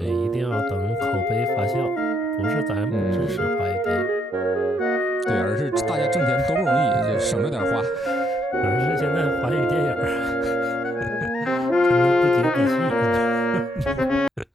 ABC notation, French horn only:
X:1
M:3/4
L:1/16
Q:1/4=126
K:Bbm
V:1 name="French horn"
z4 D4 D4 | z4 =A,4 A,4 | z4 B,4 B,4 | z4 B,4 B,4 |
z4 C4 C4 | z4 D4 D4 | C4 D4 E4 | D8 B, A, B,2 |
[K:Fm] C2 F6 E D C2 | B,6 z2 D C D2 |]